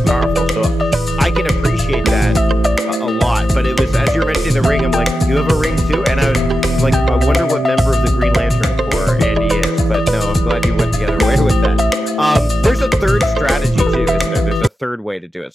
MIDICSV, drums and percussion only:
0, 0, Header, 1, 2, 480
1, 0, Start_track
1, 0, Tempo, 571429
1, 55, Time_signature, 4, 2, 24, 8
1, 12326, End_track
2, 0, Start_track
2, 0, Title_t, "Drums"
2, 57, Note_on_c, 9, 36, 119
2, 57, Note_on_c, 9, 82, 78
2, 63, Note_on_c, 9, 67, 83
2, 141, Note_off_c, 9, 36, 0
2, 141, Note_off_c, 9, 82, 0
2, 147, Note_off_c, 9, 67, 0
2, 300, Note_on_c, 9, 82, 54
2, 302, Note_on_c, 9, 67, 76
2, 384, Note_off_c, 9, 82, 0
2, 386, Note_off_c, 9, 67, 0
2, 412, Note_on_c, 9, 26, 107
2, 418, Note_on_c, 9, 37, 127
2, 426, Note_on_c, 9, 82, 75
2, 496, Note_off_c, 9, 26, 0
2, 502, Note_off_c, 9, 37, 0
2, 510, Note_off_c, 9, 82, 0
2, 533, Note_on_c, 9, 82, 73
2, 537, Note_on_c, 9, 36, 92
2, 544, Note_on_c, 9, 77, 85
2, 617, Note_off_c, 9, 82, 0
2, 621, Note_off_c, 9, 36, 0
2, 628, Note_off_c, 9, 77, 0
2, 671, Note_on_c, 9, 67, 83
2, 755, Note_off_c, 9, 67, 0
2, 775, Note_on_c, 9, 45, 70
2, 777, Note_on_c, 9, 46, 73
2, 777, Note_on_c, 9, 82, 53
2, 859, Note_off_c, 9, 45, 0
2, 861, Note_off_c, 9, 46, 0
2, 861, Note_off_c, 9, 82, 0
2, 895, Note_on_c, 9, 82, 77
2, 904, Note_on_c, 9, 67, 80
2, 979, Note_off_c, 9, 82, 0
2, 988, Note_off_c, 9, 67, 0
2, 1015, Note_on_c, 9, 82, 82
2, 1017, Note_on_c, 9, 36, 103
2, 1099, Note_off_c, 9, 82, 0
2, 1101, Note_off_c, 9, 36, 0
2, 1141, Note_on_c, 9, 67, 78
2, 1225, Note_off_c, 9, 67, 0
2, 1252, Note_on_c, 9, 26, 81
2, 1257, Note_on_c, 9, 36, 101
2, 1258, Note_on_c, 9, 37, 101
2, 1260, Note_on_c, 9, 82, 58
2, 1336, Note_off_c, 9, 26, 0
2, 1341, Note_off_c, 9, 36, 0
2, 1342, Note_off_c, 9, 37, 0
2, 1344, Note_off_c, 9, 82, 0
2, 1382, Note_on_c, 9, 45, 99
2, 1385, Note_on_c, 9, 82, 75
2, 1386, Note_on_c, 9, 67, 74
2, 1466, Note_off_c, 9, 45, 0
2, 1469, Note_off_c, 9, 82, 0
2, 1470, Note_off_c, 9, 67, 0
2, 1501, Note_on_c, 9, 82, 72
2, 1503, Note_on_c, 9, 77, 89
2, 1585, Note_off_c, 9, 82, 0
2, 1587, Note_off_c, 9, 77, 0
2, 1621, Note_on_c, 9, 67, 67
2, 1705, Note_off_c, 9, 67, 0
2, 1730, Note_on_c, 9, 26, 78
2, 1736, Note_on_c, 9, 37, 97
2, 1741, Note_on_c, 9, 46, 75
2, 1741, Note_on_c, 9, 82, 55
2, 1814, Note_off_c, 9, 26, 0
2, 1820, Note_off_c, 9, 37, 0
2, 1825, Note_off_c, 9, 46, 0
2, 1825, Note_off_c, 9, 82, 0
2, 1858, Note_on_c, 9, 45, 97
2, 1862, Note_on_c, 9, 82, 77
2, 1942, Note_off_c, 9, 45, 0
2, 1946, Note_off_c, 9, 82, 0
2, 1977, Note_on_c, 9, 36, 126
2, 1978, Note_on_c, 9, 82, 80
2, 1983, Note_on_c, 9, 67, 85
2, 2061, Note_off_c, 9, 36, 0
2, 2062, Note_off_c, 9, 82, 0
2, 2067, Note_off_c, 9, 67, 0
2, 2220, Note_on_c, 9, 67, 79
2, 2221, Note_on_c, 9, 82, 53
2, 2304, Note_off_c, 9, 67, 0
2, 2305, Note_off_c, 9, 82, 0
2, 2332, Note_on_c, 9, 26, 100
2, 2338, Note_on_c, 9, 37, 124
2, 2346, Note_on_c, 9, 82, 78
2, 2416, Note_off_c, 9, 26, 0
2, 2422, Note_off_c, 9, 37, 0
2, 2430, Note_off_c, 9, 82, 0
2, 2455, Note_on_c, 9, 82, 72
2, 2463, Note_on_c, 9, 77, 86
2, 2539, Note_off_c, 9, 82, 0
2, 2547, Note_off_c, 9, 77, 0
2, 2588, Note_on_c, 9, 67, 82
2, 2672, Note_off_c, 9, 67, 0
2, 2696, Note_on_c, 9, 45, 68
2, 2697, Note_on_c, 9, 36, 94
2, 2699, Note_on_c, 9, 46, 71
2, 2699, Note_on_c, 9, 82, 54
2, 2780, Note_off_c, 9, 45, 0
2, 2781, Note_off_c, 9, 36, 0
2, 2783, Note_off_c, 9, 46, 0
2, 2783, Note_off_c, 9, 82, 0
2, 2817, Note_on_c, 9, 82, 78
2, 2822, Note_on_c, 9, 67, 83
2, 2901, Note_off_c, 9, 82, 0
2, 2906, Note_off_c, 9, 67, 0
2, 2936, Note_on_c, 9, 82, 85
2, 2937, Note_on_c, 9, 36, 99
2, 3020, Note_off_c, 9, 82, 0
2, 3021, Note_off_c, 9, 36, 0
2, 3062, Note_on_c, 9, 67, 77
2, 3146, Note_off_c, 9, 67, 0
2, 3172, Note_on_c, 9, 26, 81
2, 3177, Note_on_c, 9, 36, 105
2, 3178, Note_on_c, 9, 37, 100
2, 3180, Note_on_c, 9, 82, 57
2, 3256, Note_off_c, 9, 26, 0
2, 3261, Note_off_c, 9, 36, 0
2, 3262, Note_off_c, 9, 37, 0
2, 3264, Note_off_c, 9, 82, 0
2, 3302, Note_on_c, 9, 45, 102
2, 3305, Note_on_c, 9, 82, 73
2, 3306, Note_on_c, 9, 67, 75
2, 3386, Note_off_c, 9, 45, 0
2, 3389, Note_off_c, 9, 82, 0
2, 3390, Note_off_c, 9, 67, 0
2, 3416, Note_on_c, 9, 26, 73
2, 3416, Note_on_c, 9, 36, 93
2, 3422, Note_on_c, 9, 37, 89
2, 3422, Note_on_c, 9, 82, 69
2, 3424, Note_on_c, 9, 77, 88
2, 3500, Note_off_c, 9, 26, 0
2, 3500, Note_off_c, 9, 36, 0
2, 3506, Note_off_c, 9, 37, 0
2, 3506, Note_off_c, 9, 82, 0
2, 3508, Note_off_c, 9, 77, 0
2, 3542, Note_on_c, 9, 67, 68
2, 3626, Note_off_c, 9, 67, 0
2, 3651, Note_on_c, 9, 26, 79
2, 3657, Note_on_c, 9, 37, 100
2, 3663, Note_on_c, 9, 46, 75
2, 3663, Note_on_c, 9, 82, 53
2, 3735, Note_off_c, 9, 26, 0
2, 3741, Note_off_c, 9, 37, 0
2, 3747, Note_off_c, 9, 46, 0
2, 3747, Note_off_c, 9, 82, 0
2, 3779, Note_on_c, 9, 45, 97
2, 3783, Note_on_c, 9, 82, 76
2, 3863, Note_off_c, 9, 45, 0
2, 3867, Note_off_c, 9, 82, 0
2, 3896, Note_on_c, 9, 36, 117
2, 3897, Note_on_c, 9, 82, 77
2, 3903, Note_on_c, 9, 67, 81
2, 3980, Note_off_c, 9, 36, 0
2, 3981, Note_off_c, 9, 82, 0
2, 3987, Note_off_c, 9, 67, 0
2, 4139, Note_on_c, 9, 82, 57
2, 4140, Note_on_c, 9, 67, 76
2, 4223, Note_off_c, 9, 82, 0
2, 4224, Note_off_c, 9, 67, 0
2, 4252, Note_on_c, 9, 26, 107
2, 4258, Note_on_c, 9, 37, 122
2, 4267, Note_on_c, 9, 82, 74
2, 4336, Note_off_c, 9, 26, 0
2, 4342, Note_off_c, 9, 37, 0
2, 4351, Note_off_c, 9, 82, 0
2, 4373, Note_on_c, 9, 82, 73
2, 4376, Note_on_c, 9, 36, 93
2, 4383, Note_on_c, 9, 77, 84
2, 4457, Note_off_c, 9, 82, 0
2, 4460, Note_off_c, 9, 36, 0
2, 4467, Note_off_c, 9, 77, 0
2, 4508, Note_on_c, 9, 67, 84
2, 4592, Note_off_c, 9, 67, 0
2, 4615, Note_on_c, 9, 45, 71
2, 4616, Note_on_c, 9, 36, 92
2, 4617, Note_on_c, 9, 46, 71
2, 4617, Note_on_c, 9, 82, 53
2, 4699, Note_off_c, 9, 45, 0
2, 4700, Note_off_c, 9, 36, 0
2, 4701, Note_off_c, 9, 46, 0
2, 4701, Note_off_c, 9, 82, 0
2, 4735, Note_on_c, 9, 26, 78
2, 4736, Note_on_c, 9, 82, 73
2, 4740, Note_on_c, 9, 37, 95
2, 4740, Note_on_c, 9, 67, 81
2, 4819, Note_off_c, 9, 26, 0
2, 4820, Note_off_c, 9, 82, 0
2, 4824, Note_off_c, 9, 37, 0
2, 4824, Note_off_c, 9, 67, 0
2, 4854, Note_on_c, 9, 82, 86
2, 4856, Note_on_c, 9, 36, 96
2, 4938, Note_off_c, 9, 82, 0
2, 4940, Note_off_c, 9, 36, 0
2, 4980, Note_on_c, 9, 67, 78
2, 5064, Note_off_c, 9, 67, 0
2, 5092, Note_on_c, 9, 26, 80
2, 5096, Note_on_c, 9, 36, 103
2, 5098, Note_on_c, 9, 37, 105
2, 5100, Note_on_c, 9, 82, 54
2, 5176, Note_off_c, 9, 26, 0
2, 5180, Note_off_c, 9, 36, 0
2, 5182, Note_off_c, 9, 37, 0
2, 5184, Note_off_c, 9, 82, 0
2, 5221, Note_on_c, 9, 67, 71
2, 5222, Note_on_c, 9, 45, 100
2, 5225, Note_on_c, 9, 82, 72
2, 5305, Note_off_c, 9, 67, 0
2, 5306, Note_off_c, 9, 45, 0
2, 5309, Note_off_c, 9, 82, 0
2, 5333, Note_on_c, 9, 26, 72
2, 5339, Note_on_c, 9, 37, 92
2, 5339, Note_on_c, 9, 82, 70
2, 5341, Note_on_c, 9, 77, 92
2, 5417, Note_off_c, 9, 26, 0
2, 5423, Note_off_c, 9, 37, 0
2, 5423, Note_off_c, 9, 82, 0
2, 5425, Note_off_c, 9, 77, 0
2, 5459, Note_on_c, 9, 67, 70
2, 5543, Note_off_c, 9, 67, 0
2, 5569, Note_on_c, 9, 26, 80
2, 5575, Note_on_c, 9, 37, 100
2, 5581, Note_on_c, 9, 46, 73
2, 5581, Note_on_c, 9, 82, 52
2, 5653, Note_off_c, 9, 26, 0
2, 5659, Note_off_c, 9, 37, 0
2, 5665, Note_off_c, 9, 46, 0
2, 5665, Note_off_c, 9, 82, 0
2, 5697, Note_on_c, 9, 45, 101
2, 5701, Note_on_c, 9, 82, 78
2, 5781, Note_off_c, 9, 45, 0
2, 5785, Note_off_c, 9, 82, 0
2, 5815, Note_on_c, 9, 36, 119
2, 5817, Note_on_c, 9, 82, 77
2, 5821, Note_on_c, 9, 67, 83
2, 5899, Note_off_c, 9, 36, 0
2, 5901, Note_off_c, 9, 82, 0
2, 5905, Note_off_c, 9, 67, 0
2, 6059, Note_on_c, 9, 67, 75
2, 6060, Note_on_c, 9, 82, 55
2, 6143, Note_off_c, 9, 67, 0
2, 6144, Note_off_c, 9, 82, 0
2, 6172, Note_on_c, 9, 26, 110
2, 6178, Note_on_c, 9, 37, 127
2, 6187, Note_on_c, 9, 82, 77
2, 6256, Note_off_c, 9, 26, 0
2, 6262, Note_off_c, 9, 37, 0
2, 6271, Note_off_c, 9, 82, 0
2, 6295, Note_on_c, 9, 82, 71
2, 6300, Note_on_c, 9, 77, 80
2, 6379, Note_off_c, 9, 82, 0
2, 6384, Note_off_c, 9, 77, 0
2, 6427, Note_on_c, 9, 67, 83
2, 6511, Note_off_c, 9, 67, 0
2, 6536, Note_on_c, 9, 36, 94
2, 6536, Note_on_c, 9, 45, 69
2, 6538, Note_on_c, 9, 46, 70
2, 6538, Note_on_c, 9, 82, 53
2, 6620, Note_off_c, 9, 36, 0
2, 6620, Note_off_c, 9, 45, 0
2, 6622, Note_off_c, 9, 46, 0
2, 6622, Note_off_c, 9, 82, 0
2, 6657, Note_on_c, 9, 82, 76
2, 6660, Note_on_c, 9, 67, 83
2, 6741, Note_off_c, 9, 82, 0
2, 6744, Note_off_c, 9, 67, 0
2, 6774, Note_on_c, 9, 82, 80
2, 6776, Note_on_c, 9, 36, 95
2, 6858, Note_off_c, 9, 82, 0
2, 6860, Note_off_c, 9, 36, 0
2, 6899, Note_on_c, 9, 67, 77
2, 6983, Note_off_c, 9, 67, 0
2, 7011, Note_on_c, 9, 26, 79
2, 7016, Note_on_c, 9, 36, 103
2, 7017, Note_on_c, 9, 37, 104
2, 7019, Note_on_c, 9, 82, 54
2, 7095, Note_off_c, 9, 26, 0
2, 7100, Note_off_c, 9, 36, 0
2, 7101, Note_off_c, 9, 37, 0
2, 7103, Note_off_c, 9, 82, 0
2, 7142, Note_on_c, 9, 45, 99
2, 7145, Note_on_c, 9, 67, 75
2, 7145, Note_on_c, 9, 82, 72
2, 7226, Note_off_c, 9, 45, 0
2, 7229, Note_off_c, 9, 67, 0
2, 7229, Note_off_c, 9, 82, 0
2, 7253, Note_on_c, 9, 26, 73
2, 7255, Note_on_c, 9, 36, 96
2, 7259, Note_on_c, 9, 37, 92
2, 7259, Note_on_c, 9, 82, 68
2, 7262, Note_on_c, 9, 77, 91
2, 7337, Note_off_c, 9, 26, 0
2, 7339, Note_off_c, 9, 36, 0
2, 7343, Note_off_c, 9, 37, 0
2, 7343, Note_off_c, 9, 82, 0
2, 7346, Note_off_c, 9, 77, 0
2, 7381, Note_on_c, 9, 67, 67
2, 7465, Note_off_c, 9, 67, 0
2, 7489, Note_on_c, 9, 26, 80
2, 7495, Note_on_c, 9, 37, 99
2, 7500, Note_on_c, 9, 46, 71
2, 7500, Note_on_c, 9, 82, 52
2, 7573, Note_off_c, 9, 26, 0
2, 7579, Note_off_c, 9, 37, 0
2, 7584, Note_off_c, 9, 46, 0
2, 7584, Note_off_c, 9, 82, 0
2, 7616, Note_on_c, 9, 45, 97
2, 7620, Note_on_c, 9, 82, 80
2, 7700, Note_off_c, 9, 45, 0
2, 7704, Note_off_c, 9, 82, 0
2, 7734, Note_on_c, 9, 82, 77
2, 7735, Note_on_c, 9, 36, 119
2, 7746, Note_on_c, 9, 67, 83
2, 7818, Note_off_c, 9, 82, 0
2, 7819, Note_off_c, 9, 36, 0
2, 7830, Note_off_c, 9, 67, 0
2, 7979, Note_on_c, 9, 82, 55
2, 7982, Note_on_c, 9, 67, 76
2, 8063, Note_off_c, 9, 82, 0
2, 8066, Note_off_c, 9, 67, 0
2, 8092, Note_on_c, 9, 26, 108
2, 8098, Note_on_c, 9, 37, 127
2, 8107, Note_on_c, 9, 82, 74
2, 8176, Note_off_c, 9, 26, 0
2, 8182, Note_off_c, 9, 37, 0
2, 8191, Note_off_c, 9, 82, 0
2, 8214, Note_on_c, 9, 82, 72
2, 8216, Note_on_c, 9, 36, 92
2, 8224, Note_on_c, 9, 77, 82
2, 8298, Note_off_c, 9, 82, 0
2, 8300, Note_off_c, 9, 36, 0
2, 8308, Note_off_c, 9, 77, 0
2, 8351, Note_on_c, 9, 67, 84
2, 8435, Note_off_c, 9, 67, 0
2, 8454, Note_on_c, 9, 45, 69
2, 8456, Note_on_c, 9, 46, 73
2, 8456, Note_on_c, 9, 82, 54
2, 8538, Note_off_c, 9, 45, 0
2, 8540, Note_off_c, 9, 46, 0
2, 8540, Note_off_c, 9, 82, 0
2, 8576, Note_on_c, 9, 82, 77
2, 8584, Note_on_c, 9, 67, 83
2, 8660, Note_off_c, 9, 82, 0
2, 8668, Note_off_c, 9, 67, 0
2, 8693, Note_on_c, 9, 82, 86
2, 8696, Note_on_c, 9, 36, 97
2, 8777, Note_off_c, 9, 82, 0
2, 8780, Note_off_c, 9, 36, 0
2, 8824, Note_on_c, 9, 67, 77
2, 8908, Note_off_c, 9, 67, 0
2, 8930, Note_on_c, 9, 26, 83
2, 8936, Note_on_c, 9, 36, 106
2, 8936, Note_on_c, 9, 37, 99
2, 8939, Note_on_c, 9, 82, 54
2, 9014, Note_off_c, 9, 26, 0
2, 9020, Note_off_c, 9, 36, 0
2, 9020, Note_off_c, 9, 37, 0
2, 9023, Note_off_c, 9, 82, 0
2, 9062, Note_on_c, 9, 45, 96
2, 9065, Note_on_c, 9, 82, 72
2, 9068, Note_on_c, 9, 67, 78
2, 9146, Note_off_c, 9, 45, 0
2, 9149, Note_off_c, 9, 82, 0
2, 9152, Note_off_c, 9, 67, 0
2, 9180, Note_on_c, 9, 82, 70
2, 9185, Note_on_c, 9, 77, 87
2, 9264, Note_off_c, 9, 82, 0
2, 9269, Note_off_c, 9, 77, 0
2, 9304, Note_on_c, 9, 67, 68
2, 9388, Note_off_c, 9, 67, 0
2, 9409, Note_on_c, 9, 26, 80
2, 9415, Note_on_c, 9, 37, 100
2, 9421, Note_on_c, 9, 46, 70
2, 9421, Note_on_c, 9, 82, 53
2, 9493, Note_off_c, 9, 26, 0
2, 9499, Note_off_c, 9, 37, 0
2, 9505, Note_off_c, 9, 46, 0
2, 9505, Note_off_c, 9, 82, 0
2, 9538, Note_on_c, 9, 45, 102
2, 9543, Note_on_c, 9, 82, 78
2, 9622, Note_off_c, 9, 45, 0
2, 9627, Note_off_c, 9, 82, 0
2, 9656, Note_on_c, 9, 36, 120
2, 9657, Note_on_c, 9, 82, 76
2, 9666, Note_on_c, 9, 67, 89
2, 9740, Note_off_c, 9, 36, 0
2, 9741, Note_off_c, 9, 82, 0
2, 9750, Note_off_c, 9, 67, 0
2, 9901, Note_on_c, 9, 82, 57
2, 9903, Note_on_c, 9, 67, 80
2, 9985, Note_off_c, 9, 82, 0
2, 9987, Note_off_c, 9, 67, 0
2, 10013, Note_on_c, 9, 26, 104
2, 10019, Note_on_c, 9, 37, 127
2, 10028, Note_on_c, 9, 82, 77
2, 10097, Note_off_c, 9, 26, 0
2, 10103, Note_off_c, 9, 37, 0
2, 10112, Note_off_c, 9, 82, 0
2, 10134, Note_on_c, 9, 82, 73
2, 10145, Note_on_c, 9, 77, 83
2, 10218, Note_off_c, 9, 82, 0
2, 10229, Note_off_c, 9, 77, 0
2, 10270, Note_on_c, 9, 67, 85
2, 10354, Note_off_c, 9, 67, 0
2, 10376, Note_on_c, 9, 45, 73
2, 10377, Note_on_c, 9, 36, 90
2, 10378, Note_on_c, 9, 46, 73
2, 10378, Note_on_c, 9, 82, 52
2, 10460, Note_off_c, 9, 45, 0
2, 10461, Note_off_c, 9, 36, 0
2, 10462, Note_off_c, 9, 46, 0
2, 10462, Note_off_c, 9, 82, 0
2, 10496, Note_on_c, 9, 82, 80
2, 10502, Note_on_c, 9, 67, 81
2, 10580, Note_off_c, 9, 82, 0
2, 10586, Note_off_c, 9, 67, 0
2, 10614, Note_on_c, 9, 82, 83
2, 10616, Note_on_c, 9, 36, 98
2, 10698, Note_off_c, 9, 82, 0
2, 10700, Note_off_c, 9, 36, 0
2, 10741, Note_on_c, 9, 67, 73
2, 10825, Note_off_c, 9, 67, 0
2, 10852, Note_on_c, 9, 26, 78
2, 10857, Note_on_c, 9, 36, 102
2, 10858, Note_on_c, 9, 37, 101
2, 10860, Note_on_c, 9, 82, 55
2, 10936, Note_off_c, 9, 26, 0
2, 10941, Note_off_c, 9, 36, 0
2, 10942, Note_off_c, 9, 37, 0
2, 10944, Note_off_c, 9, 82, 0
2, 10983, Note_on_c, 9, 45, 98
2, 10985, Note_on_c, 9, 67, 76
2, 10986, Note_on_c, 9, 82, 72
2, 11067, Note_off_c, 9, 45, 0
2, 11069, Note_off_c, 9, 67, 0
2, 11070, Note_off_c, 9, 82, 0
2, 11094, Note_on_c, 9, 26, 73
2, 11096, Note_on_c, 9, 36, 94
2, 11100, Note_on_c, 9, 37, 95
2, 11101, Note_on_c, 9, 82, 69
2, 11105, Note_on_c, 9, 77, 90
2, 11178, Note_off_c, 9, 26, 0
2, 11180, Note_off_c, 9, 36, 0
2, 11184, Note_off_c, 9, 37, 0
2, 11185, Note_off_c, 9, 82, 0
2, 11189, Note_off_c, 9, 77, 0
2, 11223, Note_on_c, 9, 67, 66
2, 11307, Note_off_c, 9, 67, 0
2, 11329, Note_on_c, 9, 26, 81
2, 11335, Note_on_c, 9, 37, 100
2, 11341, Note_on_c, 9, 46, 74
2, 11341, Note_on_c, 9, 82, 52
2, 11413, Note_off_c, 9, 26, 0
2, 11419, Note_off_c, 9, 37, 0
2, 11425, Note_off_c, 9, 46, 0
2, 11425, Note_off_c, 9, 82, 0
2, 11458, Note_on_c, 9, 45, 95
2, 11462, Note_on_c, 9, 82, 77
2, 11542, Note_off_c, 9, 45, 0
2, 11546, Note_off_c, 9, 82, 0
2, 11577, Note_on_c, 9, 36, 124
2, 11577, Note_on_c, 9, 82, 79
2, 11583, Note_on_c, 9, 67, 83
2, 11661, Note_off_c, 9, 36, 0
2, 11661, Note_off_c, 9, 82, 0
2, 11667, Note_off_c, 9, 67, 0
2, 11820, Note_on_c, 9, 67, 79
2, 11822, Note_on_c, 9, 82, 59
2, 11904, Note_off_c, 9, 67, 0
2, 11906, Note_off_c, 9, 82, 0
2, 11932, Note_on_c, 9, 26, 106
2, 11938, Note_on_c, 9, 37, 125
2, 11947, Note_on_c, 9, 82, 81
2, 12016, Note_off_c, 9, 26, 0
2, 12022, Note_off_c, 9, 37, 0
2, 12031, Note_off_c, 9, 82, 0
2, 12055, Note_on_c, 9, 82, 74
2, 12057, Note_on_c, 9, 36, 89
2, 12063, Note_on_c, 9, 77, 79
2, 12139, Note_off_c, 9, 82, 0
2, 12141, Note_off_c, 9, 36, 0
2, 12147, Note_off_c, 9, 77, 0
2, 12191, Note_on_c, 9, 67, 86
2, 12275, Note_off_c, 9, 67, 0
2, 12296, Note_on_c, 9, 45, 72
2, 12297, Note_on_c, 9, 36, 96
2, 12299, Note_on_c, 9, 46, 69
2, 12299, Note_on_c, 9, 82, 52
2, 12326, Note_off_c, 9, 36, 0
2, 12326, Note_off_c, 9, 45, 0
2, 12326, Note_off_c, 9, 46, 0
2, 12326, Note_off_c, 9, 82, 0
2, 12326, End_track
0, 0, End_of_file